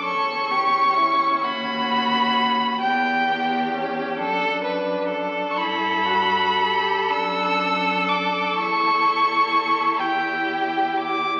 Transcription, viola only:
\new Staff \with { instrumentName = "Viola" } { \time 6/8 \key e \dorian \tempo 4. = 42 cis'2. | b8 b8 cis'8 d'4. | \key g \lydian e'8 fis'8 g'8 d'4. | e'2. | }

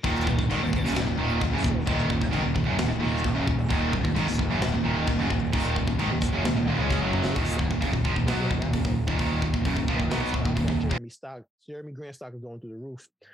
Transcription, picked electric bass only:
\new Staff \with { instrumentName = "Picked electric bass" } { \clef bass \time 4/4 \key ees \minor \tempo 4 = 131 ees,,8 ees,,16 ees,,16 aes,,16 ees,,16 ees,,16 ges,,16 ees,,16 ees,,16 ees,,8 ees,,16 ges,,16 ees,,8 | ees,,8 ees,,16 ees,,16 aes,,16 ees,,16 ees,,16 ges,,16 ees,,16 ees,,16 ees,,8 ees,,16 ges,,16 ees,,8 | ees,,8 ees,,16 ees,,16 aes,,16 ees,,16 ees,,16 ges,,16 ees,,16 ees,,16 ees,,8 ees,,16 ges,,16 ees,,8 | ees,,8 ees,,16 ees,,16 aes,,16 ees,,16 ees,,16 ges,,16 ees,,16 ees,,16 ees,,16 des,8 ges,,8. |
ees,,8 ees,,16 ees,,16 ges,,16 ees,,16 bes,,16 ees,,16 ces,8 ees,,16 ees,,16 ees,,16 ees,,8 ees,,16 | ees,,8 ees,,16 ees,,16 ges,,16 ees,,16 bes,,16 ees,,16 ces,8 ees,,16 ees,,16 ees,,16 ees,,8 ees,,16 | }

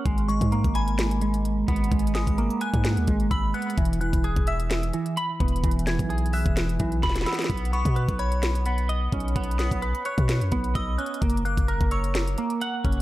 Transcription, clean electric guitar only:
\new Staff \with { instrumentName = "Clean electric guitar" } { \time 4/4 \key gis \minor \tempo 4 = 129 gis8 gis8 ais8 gis''4 gis4 b8 | gis8 gis8 ais8 gis''4 gis8 b''8 b8 | e8 e8 gis'8 e''4 e8 b''8 b8 | e8 e8 gis'8 e''4 e8 b''8 b8 |
b8 b8 b'8 cis''4 b8 dis''8 cis'8 | b8 b8 b'8 cis''4 b8 dis''8 cis'8 | ais8 ais8 ais'8 cis''4 ais8 fis''8 cis'8 | }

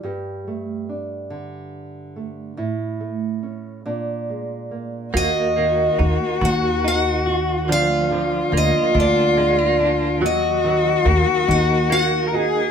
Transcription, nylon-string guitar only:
\new Staff \with { instrumentName = "Nylon-string guitar" } { \time 6/8 \key bes \lydian \tempo 4. = 47 << { <g g'>8 a8 d'4. a8 | e'8 a8 cis'8 d'8 aes8 bes8 | \key ees \minor ges'4 bes4 ges'8 ges'8 | d'4 bes4 d'8 d'8 |
ges'4 bes4 ges'8 ges'8 | } \\ { g,4. d4. | a,4. bes,4. | ees,8 ees4 ees4. | d,8 d4 d4. |
ees,8 ees4 ees4. | } >> }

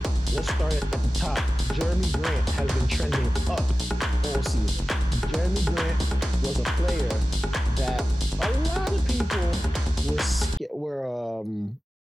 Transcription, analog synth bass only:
\new Staff \with { instrumentName = "Analog synth bass" } { \clef bass \time 4/4 \key b \major \tempo 4 = 136 r16 gis,,16 gis,,16 gis,,16 r16 gis,,16 gis,,16 gis,,16 r16 gis,,16 gis,,16 gis,,16 r16 gis,,16 fis,,16 gis,,16 | r16 dis,16 dis,16 dis,16 r16 dis,16 dis,16 dis,16 r16 dis,16 dis,16 dis,16 r16 dis,16 dis,16 dis,16 | r16 b,,16 b,,16 b,,16 r16 b,,16 b,,16 b,,16 r16 fis,,16 fis,,16 fis,,16 r16 fis,,16 e,,16 fis,,16 | r16 cis,16 cis,16 cis,16 r16 cis,16 cis,16 cis,16 r16 b,,16 b,,16 b,,16 r16 b,,16 fis,,16 b,,16 |
r16 gis,,16 gis,,16 gis,,16 r16 gis,,16 gis,,16 gis,,16 r16 gis,,16 gis,,16 gis,,16 r16 gis,,16 fis,,16 gis,,16 | r16 dis,16 dis,16 dis,16 r16 dis,16 dis,16 dis,16 r16 dis,16 dis,16 dis,16 r16 dis,,16 dis,16 dis,,16 | }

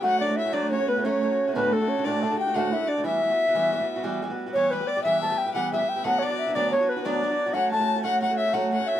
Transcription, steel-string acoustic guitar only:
\new Staff \with { instrumentName = "Steel-string acoustic guitar" } { \time 9/8 \key e \dorian \tempo 4. = 120 <fis a cis' fis'>8 <fis a cis' fis'>16 <a cis' fis'>8 <a cis' fis'>16 <fis a cis' fis'>8 <fis a cis' fis'>16 <a cis' fis'>8 <a cis' fis'>16 <fis a cis' fis'>8 <fis a cis' fis'>16 <a cis' fis'>8 <a cis' fis'>16 | <d, a, d a d' fis'>8 <d a d' fis'>16 <d a d' fis'>8 <d a d' fis'>16 <d, a, d a d' fis'>8 <d a d' fis'>16 <d a d' fis'>8 <d a d' fis'>16 <d, a, d a d' fis'>8 <d a d' fis'>16 <d a d' fis'>8 <d a d' fis'>16 | <e g b fis'>8 <e g b fis'>16 <g b fis'>8 <g b fis'>16 <e g b fis'>8 <e g b fis'>16 <g b fis'>8 <g b fis'>16 <e g b fis'>8 <e g b fis'>16 <g b fis'>8 <g b fis'>16 | <e g b g'>8 <e g b g'>16 <g b g'>8 <g b g'>16 <e g b g'>8 <e g b g'>16 <g b g'>8 <g b g'>16 <e g b g'>8 <e g b g'>16 <g b g'>8 <g b g'>16 |
<d, d fis b d' fis'>8 <fis b d' fis'>16 <fis b d' fis'>8 <fis b d' fis'>16 <d, d fis b d' fis'>8 <fis b d' fis'>16 <fis b d' fis'>8 <fis b d' fis'>16 <d, d fis b d' fis'>8 <fis b d' fis'>16 <fis b d' fis'>8 <fis b d' fis'>16 | <fis a cis' fis'>8 <fis a cis' fis'>16 <a cis' fis'>8 <a cis' fis'>16 <fis a cis' fis'>8 <fis a cis' fis'>16 <a cis' fis'>8 <a cis' fis'>16 <fis a cis' fis'>8 <fis a cis' fis'>16 <a cis' fis'>8 <a cis' fis'>16 | }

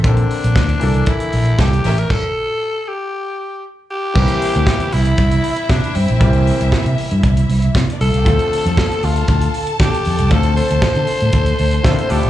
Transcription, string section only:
\new Staff \with { instrumentName = "String section" } { \time 4/4 \key c \mixolydian \tempo 4 = 117 r2. <bes a' e''>16 r16 <cis' bes' e''>8 | r1 | <e' e''>1~ | <e' e''>2.~ \tuplet 3/2 { <e' e''>16 r16 <d' d''>16 <e' e''>16 <f' f''>16 <g' g''>16 } |
<a' a''>1~ | <a' a''>2. \tuplet 3/2 { <a a'>16 <bes bes'>16 <c' c''>16 <d' d''>16 <e' e''>16 r16 } | }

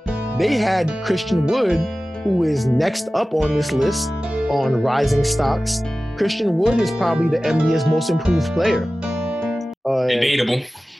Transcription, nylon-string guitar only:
\new Staff \with { instrumentName = "Nylon-string guitar" } { \time 4/4 \key a \minor \tempo 4 = 74 a8 a8 a8 a8 a8 a8 a8 a8 | \key d \minor d8 a8 d8 a8 d8 a8 d8 a8 | bes8 bes8 bes8 bes8 bes8 bes8 bes8 bes8 | }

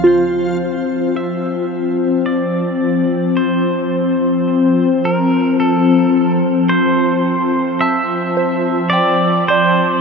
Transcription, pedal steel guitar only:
\new Staff \with { instrumentName = "Pedal steel guitar" } { \time 3/4 \key d \minor \tempo 4 = 54 c''4 e''4 d''4 | c''4. bes'8 a'8. r16 | c''4 e''4 d''8 c''8 | }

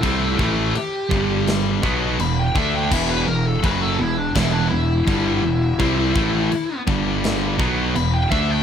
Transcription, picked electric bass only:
\new Staff \with { instrumentName = "Picked electric bass" } { \clef bass \time 4/4 \key e \minor \tempo 4 = 83 c,8 a,,8 r8 g,,4 b,,8 e,,8 d,8 | e,,8 e,,8 fis,,8 e,,8 e,,8 e,,8 g,,8 e,,8 | c,8 a,,8 r8 g,,4 b,,8 e,,8 d,8 | }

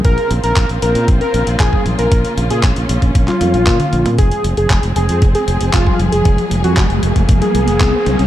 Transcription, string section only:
\new Staff \with { instrumentName = "String section" } { \time 4/4 \key f \phrygian \tempo 4 = 116 << { <des bes f'>1~ | <des bes f'>1 | <f aes aes'>1~ | <f aes aes'>1 | } \\ { c'1 | des'1 | c'1 | bes1 | } >> }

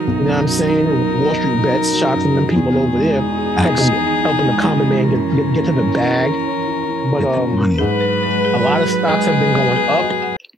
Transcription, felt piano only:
<<
  \new Staff \with { instrumentName = "Felt piano" } { \time 6/8 \key gis \minor \tempo 4. = 46 r2. | r2. | r2. | r4. dis''4. | }
  \new Staff \with { instrumentName = "Felt piano" } { \time 6/8 \key gis \minor b,,16 fis,16 fis16 dis'16 ais'16 fis'16 dis''16 ais'16 dis'16 fis16 fis,16 fis16 | e,16 b,16 gis16 dis'16 gis'16 dis'16 dis''16 gis'16 dis'16 gis16 b,16 gis16 | fis,16 cis16 ais16 cis'16 e'16 ais'16 cis''16 e'16 cis'16 ais16 cis16 ais16 | gis,8 gis8 fis'8 gis8 b8 fis'8 | }
>>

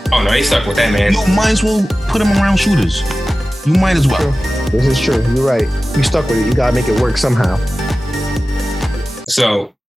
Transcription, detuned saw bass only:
\new Staff \with { instrumentName = "Detuned saw bass" } { \clef bass \time 4/4 \key g \minor \tempo 4 = 130 g,,8. g,,8. g,,8. g,,8. g,,16 r8. | f,,8. f,,8. f,,8. f,,8. f,,16 r8. | c,8. c,8. c,8. c,8. c,16 r8. | g,,8. g,,8. g,,8. g,,8. g,,16 r8. |
g,,8. g,,8. g,,8. g,,8. g,,16 r8. | }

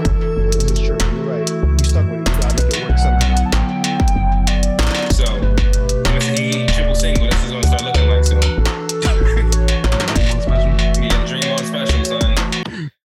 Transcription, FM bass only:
\new Staff \with { instrumentName = "FM bass" } { \clef bass \time 4/4 \key b \minor \tempo 4 = 95 fis,,16 r16 fis,,8. r16 e,,16 r8. cis,8 fis,16 r16 e,,16 a,,16 | b,,16 r16 b,,8. r16 a,,16 r8. fis,,8. r16 a,,16 r16 | g,,16 r16 g,,8. r16 d,,16 r8. d,,8. r16 d,,16 r16 | d,16 r16 d,8. r16 a,,16 r8. a,,8. r16 a,,16 r16 |
fis,,16 r16 fis,,8. r16 e,,16 r4 cis,16 r4 | }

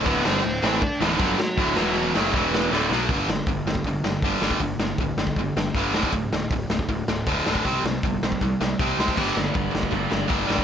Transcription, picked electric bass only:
\new Staff \with { instrumentName = "Picked electric bass" } { \clef bass \time 4/4 \key d \mixolydian \tempo 4 = 158 d,,8 g,,8 d,,8 a,,8 r8 d,,8 g,,8 r8 | d,,8 e,,4 fis,,8 e,,4 d,,8 b,,8 | \key g \lydian g,,8 g,,8 g,,8 g,,8 g,,8 g,,8 g,,8 g,,8 | g,,8 g,,8 d,,8 g,,8 g,,8 g,,8 g,,8 d,,8 |
d,,8 d,,8 d,,8 d,,8 d,,8 d,,8 d,,8 d,,8 | c,8 c,8 g,,8 c,8 c,8 c,8 c,8 c,8 | g,,8 g,,8 g,,8 g,,8 g,,8 g,,8 g,,8 g,,8 | }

